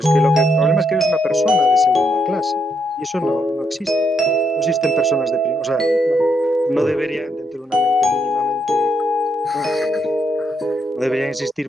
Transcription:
0.03 0.77 D#3 medium
0.03 0.77 G#4 medium
0.03 0.77 B4 medium
0.03 0.37 G#5 loud
0.36 1.02 E5 loud
1.01 1.49 D#5 medium
1.30 1.80 D#4 medium
1.30 1.81 G#4 medium
1.30 1.81 B4 medium
1.48 1.97 F#5 loud
1.95 2.69 E4 medium
1.95 2.69 G#4 medium
1.95 2.69 C#5 medium
1.95 3.35 G#5 medium
3.22 3.72 E4 medium
3.22 3.72 G#4 medium
3.22 3.27 C5 medium
3.28 3.75 C#5 medium
3.87 4.20 E4 medium
3.87 4.20 G#4 medium
3.87 4.20 B4 medium
3.87 4.20 D#5 loud
4.19 4.82 E5 loud
4.26 4.71 E4 medium
4.26 4.31 G4 medium
4.26 4.71 B4 medium
4.32 4.74 G#4 medium
4.83 5.57 E4 medium
4.83 5.57 G#4 medium
4.83 5.57 B4 medium
4.83 5.83 E5 loud
5.79 6.12 E4 medium
5.79 6.12 G#4 medium
5.79 6.12 B4 medium
5.79 6.72 B4 medium
6.19 6.64 E4 medium
6.19 6.64 G#4 medium
6.19 6.64 A#5 medium
6.76 7.50 E4 medium
6.76 7.50 G#4 medium
6.76 7.50 B4 medium
7.72 8.05 D#4 medium
7.72 8.05 G#4 medium
7.72 8.05 B4 medium
7.72 8.05 F#5 loud
8.03 8.67 G#5 loud
8.12 8.56 D#4 medium
8.12 8.57 G#4 medium
8.12 8.57 B4 medium
8.68 9.43 D#4 medium
8.68 9.43 G#4 medium
8.68 9.43 A#4 medium
8.68 9.68 G#5 loud
9.64 9.98 D#4 medium
9.64 9.98 G#4 medium
9.64 9.98 A#4 medium
9.64 10.57 D#5 medium
10.04 10.49 D#4 medium
10.04 10.49 G#4 medium
10.04 10.49 A#4 medium
10.61 11.35 D#4 medium
10.61 11.10 G#4 medium
10.61 11.10 B4 medium
11.10 11.40 B4 medium
11.10 11.40 D#5 medium
11.42 11.51 G#4 soft
11.42 11.51 B4 medium

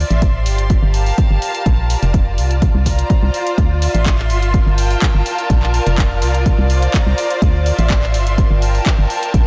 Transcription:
0.00 0.85 F4 medium
0.00 0.85 D5 medium
0.07 0.47 A1 medium
0.07 0.46 E5 medium
0.07 0.85 C6 medium
0.07 closed hi-hat medium
0.22 kick loud
0.22 closed hi-hat soft
0.46 0.76 G1 medium
0.46 1.90 G4 medium
0.46 open hi-hat loud
0.58 closed hi-hat medium
0.70 3.01 A#4 medium
0.70 1.90 F5 medium
0.70 kick loud
0.70 closed hi-hat soft
0.83 1.12 G1 medium
0.89 2.62 A5 medium
0.94 open hi-hat medium
1.06 open hi-hat medium
1.18 kick loud
1.18 closed hi-hat soft
1.30 1.38 G1 medium
1.42 9.46 F4 medium
1.42 open hi-hat loud
1.55 closed hi-hat medium
1.66 1.96 A#1 medium
1.66 kick loud
1.66 closed hi-hat soft
1.90 open hi-hat loud
1.96 4.69 D5 medium
2.03 2.39 F1 loud
2.03 closed hi-hat medium
2.14 kick loud
2.14 closed hi-hat soft
2.38 2.68 C2 medium
2.38 open hi-hat medium
2.51 closed hi-hat medium
2.62 kick loud
2.62 closed hi-hat soft
2.75 3.04 C2 medium
2.86 3.58 A#5 medium
2.86 kick medium
2.86 open hi-hat loud
2.93 3.87 C5 medium
2.99 closed hi-hat medium
3.10 kick loud
3.10 closed hi-hat soft
3.23 3.30 C2 medium
3.34 open hi-hat loud
3.47 closed hi-hat medium
3.58 3.88 D2 medium
3.58 kick loud
3.58 closed hi-hat soft
3.82 4.69 E5 medium
3.82 open hi-hat loud
3.91 4.32 A1 medium
3.91 4.69 C6 medium
3.91 closed hi-hat medium
4.06 kick loud
4.06 clap loud
4.06 closed hi-hat soft
4.19 clap soft
4.30 4.60 G1 loud
4.30 open hi-hat medium
4.42 closed hi-hat medium
4.48 6.85 A#4 medium
4.54 kick loud
4.54 closed hi-hat soft
4.67 4.96 G1 medium
4.74 5.74 G5 medium
4.74 6.46 A5 medium
4.78 open hi-hat loud
4.90 open hi-hat medium
5.02 kick loud
5.02 clap loud
5.02 closed hi-hat soft
5.15 5.22 G1 medium
5.26 open hi-hat medium
5.38 8.53 D5 medium
5.38 closed hi-hat medium
5.50 5.80 A#1 loud
5.50 kick loud
5.50 closed hi-hat soft
5.63 clap soft
5.74 open hi-hat medium
5.86 6.23 F1 loud
5.86 closed hi-hat medium
5.98 kick loud
5.98 clap loud
5.98 closed hi-hat soft
6.22 6.52 C2 medium
6.22 open hi-hat loud
6.34 closed hi-hat medium
6.46 kick loud
6.46 closed hi-hat soft
6.59 6.88 C2 medium
6.70 open hi-hat medium
6.75 7.71 C5 medium
6.82 closed hi-hat medium
6.89 7.42 A#5 medium
6.94 kick loud
6.94 clap loud
6.94 closed hi-hat soft
7.06 7.14 C2 medium
7.18 open hi-hat medium
7.31 closed hi-hat medium
7.42 7.72 D2 medium
7.42 kick loud
7.42 closed hi-hat soft
7.66 open hi-hat medium
7.75 8.16 A1 loud
7.75 8.53 E5 medium
7.75 8.53 C6 medium
7.75 closed hi-hat medium
7.90 kick loud
7.90 clap loud
7.90 closed hi-hat medium
8.03 clap soft
8.14 8.44 G1 loud
8.14 open hi-hat medium
8.27 closed hi-hat medium
8.35 9.46 A#4 medium
8.35 kick loud
8.35 closed hi-hat medium
8.51 8.80 G1 medium
8.57 9.46 G5 medium
8.57 9.46 A5 medium
8.62 open hi-hat medium
8.75 open hi-hat medium
8.86 kick loud
8.86 clap loud
8.86 closed hi-hat medium
8.99 9.06 G1 medium
9.10 open hi-hat medium
9.23 closed hi-hat medium
9.34 9.46 A#1 loud
9.34 kick loud
9.34 closed hi-hat soft

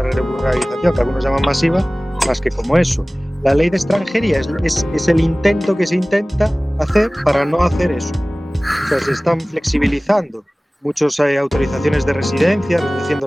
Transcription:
0.00 0.12 C#3 medium
0.00 0.13 F3 medium
0.00 0.13 G#3 medium
0.00 0.21 A#3 medium
0.00 0.15 C4 medium
0.00 0.99 C#4 medium
0.00 0.15 F4 medium
0.12 0.87 C#3 medium
0.12 0.87 F3 medium
0.12 0.88 G#3 medium
0.12 0.21 A3 soft
0.12 0.88 C4 medium
0.12 1.00 G#4 loud
0.12 kick medium
0.12 closed hi-hat medium
0.21 0.91 A#3 medium
0.39 0.53 F#1 medium
0.39 closed hi-hat soft
0.52 closed hi-hat medium
0.57 cross-stick loud
0.82 0.95 G#1 medium
0.95 1.32 G1 medium
0.95 1.34 C#3 medium
0.95 1.34 F#3 medium
0.95 1.34 G#3 medium
0.95 1.35 A#3 medium
0.95 1.35 C#4 medium
0.95 1.40 F#4 medium
0.95 kick medium
0.95 closed hi-hat medium
1.38 2.62 F#1 medium
1.38 2.86 C#3 medium
1.38 2.86 F#3 medium
1.38 2.87 G#3 medium
1.38 2.87 A#3 medium
1.38 2.87 C4 medium
1.38 2.20 F#4 medium
1.38 kick loud
1.38 closed hi-hat medium
1.79 kick medium
1.79 closed hi-hat medium
2.23 cross-stick medium
2.23 closed hi-hat medium
2.64 3.03 F1 medium
2.64 closed hi-hat medium
2.91 kick medium
2.91 closed hi-hat soft
3.08 3.45 F#1 medium
3.08 closed hi-hat medium
3.50 3.76 D#3 soft
3.50 3.75 G#3 medium
3.50 kick medium
3.50 closed hi-hat medium
3.77 3.91 F#1 medium
3.77 3.93 F3 soft
3.77 3.92 A#3 medium
3.77 closed hi-hat soft
3.91 4.18 F#3 medium
3.91 4.18 C4 medium
3.91 closed hi-hat medium
3.95 cross-stick loud
4.20 4.33 G#1 medium
4.20 4.35 G#3 medium
4.20 4.35 C#4 medium
4.34 4.71 D2 medium
4.34 4.60 A#3 medium
4.34 4.60 D#4 medium
4.34 closed hi-hat medium
4.59 4.77 C4 soft
4.59 5.02 F4 medium
4.59 kick medium
4.76 5.49 C#2 medium
4.76 5.33 D#3 loud
4.76 5.33 F3 medium
4.76 5.34 G3 medium
4.76 5.34 G#3 medium
4.76 5.34 C4 loud
4.76 kick loud
4.76 closed hi-hat medium
5.17 kick medium
5.17 closed hi-hat medium
5.45 6.70 D#3 medium
5.45 6.71 F3 medium
5.45 6.71 G3 medium
5.45 6.72 G#3 medium
5.45 6.72 D#4 medium
5.61 cross-stick medium
5.61 closed hi-hat medium
6.02 muted upright bass stroke soft
6.02 closed hi-hat medium
6.29 6.47 C2 medium
6.29 closed hi-hat soft
6.46 6.82 C#2 medium
6.46 kick medium
6.46 closed hi-hat medium
6.88 7.29 C4 soft
6.88 7.29 F4 medium
6.88 kick medium
6.88 closed hi-hat medium
7.15 7.29 C#2 medium
7.15 closed hi-hat soft
7.29 7.56 C#4 medium
7.29 7.56 G4 medium
7.29 closed hi-hat medium
7.33 cross-stick loud
7.58 7.72 D#2 medium
7.58 7.98 D#4 soft
7.58 7.97 G#4 medium
7.71 9.38 E2 medium
7.71 9.20 D#3 medium
7.71 9.20 F#3 medium
7.71 9.20 G#3 medium
7.71 9.21 B3 medium
7.71 9.21 C#4 medium
7.71 kick medium
7.71 closed hi-hat medium
8.14 kick loud
8.14 closed hi-hat medium
8.55 kick medium
8.55 closed hi-hat medium
8.99 cross-stick medium
8.99 closed hi-hat medium
9.40 closed hi-hat medium
9.66 kick medium
9.66 closed hi-hat soft
9.84 kick medium
9.84 snare medium
11.51 13.18 F#2 medium
11.51 12.09 C#3 loud
11.51 12.09 F3 medium
11.51 12.10 G#3 loud
11.51 12.10 A#3 loud
11.51 12.10 C4 loud
11.51 13.20 G#4 medium
11.51 13.20 F5 medium
11.51 13.20 A#5 loud
11.51 kick loud
11.51 closed hi-hat medium
11.51 low conga medium
11.79 high conga medium
11.93 kick medium
11.93 closed hi-hat medium
12.20 12.72 C#3 medium
12.20 12.72 F3 medium
12.20 12.72 G#3 medium
12.20 12.73 A#3 medium
12.20 12.73 C4 loud
12.37 snare loud
12.37 closed hi-hat medium
12.63 muted conga soft
12.63 low conga medium
12.78 13.20 C#3 medium
12.78 13.20 G#3 medium
12.78 13.20 A#3 medium
12.78 13.20 C#4 medium
12.78 13.20 F#4 loud
12.78 closed hi-hat medium
13.05 closed hi-hat soft

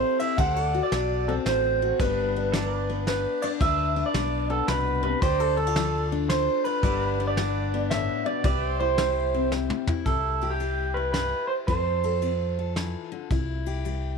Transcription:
0.00 0.35 E3 medium
0.00 0.37 C4 medium
0.00 0.19 E4 medium
0.00 0.37 G4 medium
0.00 0.37 A4 medium
0.00 0.19 C5 loud
0.00 0.37 C5 medium
0.19 0.36 E4 medium
0.19 0.38 E5 loud
0.19 ride medium
0.38 0.80 D2 medium
0.38 0.88 D3 medium
0.38 0.56 G4 medium
0.38 1.98 A4 medium
0.38 0.65 C5 medium
0.38 0.79 F#5 loud
0.38 kick loud
0.38 ride medium
0.56 2.00 A4 medium
0.65 1.99 D5 medium
0.74 1.81 F#4 medium
0.83 1.29 D5 loud
0.92 1.37 B1 medium
0.92 1.42 F#3 medium
0.92 snare medium
0.92 ride medium
1.28 1.98 C4 medium
1.28 1.33 A4 medium
1.45 1.91 A1 medium
1.45 1.96 A2 medium
1.45 2.00 C5 loud
1.45 snare medium
1.45 ride medium
1.82 1.98 F#4 medium
2.00 3.25 G1 medium
2.00 2.50 G2 medium
2.00 2.54 G3 medium
2.00 2.89 B3 medium
2.00 2.36 D4 medium
2.00 3.04 B4 loud
2.00 kick loud
2.00 ride medium
2.36 3.43 D4 medium
2.52 3.04 G3 medium
2.52 2.77 A4 medium
2.52 5.19 D5 medium
2.52 snare medium
2.52 ride medium
2.77 5.19 B4 medium
2.90 3.59 B3 medium
3.07 3.57 D3 medium
3.07 3.43 B4 medium
3.07 snare medium
3.07 ride medium
3.42 3.96 D4 medium
3.42 3.47 D5 medium
3.42 ride medium
3.60 4.02 D2 medium
3.60 4.11 G2 medium
3.60 5.20 B4 medium
3.60 4.06 E5 loud
3.60 kick loud
3.60 ride medium
3.96 5.57 D4 medium
4.06 4.50 D5 medium
4.14 4.60 B1 medium
4.14 4.64 G3 medium
4.14 snare loud
4.14 ride medium
4.50 5.20 B3 medium
4.50 4.67 A4 medium
4.68 5.14 C2 medium
4.68 5.03 B2 medium
4.68 5.02 B4 medium
4.68 snare medium
4.68 ride medium
5.03 5.22 C3 medium
5.03 5.21 B4 medium
5.22 6.47 D2 medium
5.22 5.72 D3 medium
5.22 5.40 G4 medium
5.22 5.47 B4 medium
5.22 5.54 C5 medium
5.22 6.82 D5 medium
5.22 kick loud
5.22 ride medium
5.40 6.83 A4 medium
5.47 6.82 A4 medium
5.57 5.67 D4 medium
5.57 6.07 A4 medium
5.67 6.65 F4 medium
5.76 6.26 F3 medium
5.76 snare medium
5.76 ride medium
6.12 6.82 D4 medium
6.29 6.80 A2 medium
6.29 6.62 C5 medium
6.29 snare medium
6.29 ride medium
6.64 6.82 F4 medium
6.64 7.27 B4 medium
6.64 ride medium
6.83 8.09 G1 medium
6.83 7.34 G2 medium
6.83 7.37 G3 medium
6.83 7.73 B3 medium
6.83 7.19 D4 medium
6.83 7.09 A4 medium
6.83 8.44 D5 medium
6.83 kick loud
6.83 ride medium
7.09 8.43 B4 medium
7.20 8.45 D4 medium
7.27 7.90 D5 loud
7.37 7.87 G3 medium
7.37 snare medium
7.37 ride medium
7.74 8.43 B3 medium
7.91 8.26 A2 medium
7.91 8.26 E5 loud
7.91 snare medium
7.91 ride medium
8.26 8.45 B2 medium
8.26 8.43 D5 loud
8.44 9.70 C2 medium
8.44 8.94 C3 medium
8.44 10.41 G4 medium
8.44 8.65 B4 medium
8.44 8.80 D5 loud
8.44 10.05 E5 medium
8.44 kick loud
8.44 ride medium
8.65 10.05 C5 medium
8.80 9.88 E4 medium
8.80 9.48 C5 medium
8.98 9.48 G3 medium
8.98 snare loud
8.98 ride medium
9.34 10.04 C4 medium
9.52 10.02 G2 medium
9.52 snare medium
9.70 mid tom medium
9.87 10.05 E4 medium
9.87 floor tom loud
10.05 11.32 C2 medium
10.05 10.57 C3 medium
10.05 10.96 E4 medium
10.05 10.52 A4 medium
10.05 kick loud
10.05 ride medium
10.41 11.69 G4 medium
10.41 ride medium
10.50 10.97 G4 medium
10.60 11.11 G3 medium
10.60 ride medium
10.94 11.67 E4 soft
10.94 11.12 B4 medium
11.13 11.64 G2 medium
11.13 11.47 B4 medium
11.13 snare medium
11.13 ride medium
11.47 11.53 C5 medium
11.67 12.94 F2 medium
11.67 12.19 F3 medium
11.67 12.21 C4 soft
11.67 13.29 F4 medium
11.67 12.03 A4 medium
11.67 12.72 C5 medium
11.67 kick medium
11.67 ride medium
12.03 12.58 A4 medium
12.03 ride medium
12.22 12.73 C4 medium
12.22 ride medium
12.59 13.29 A4 medium
12.76 13.11 E3 medium
12.76 snare medium
12.76 ride soft
13.12 13.30 D3 medium
13.30 14.17 C2 medium
13.30 13.81 C3 medium
13.30 14.17 E4 medium
13.30 kick loud
13.30 ride soft
13.66 14.17 G4 medium
13.66 ride medium
13.85 14.17 G3 medium
13.85 ride medium

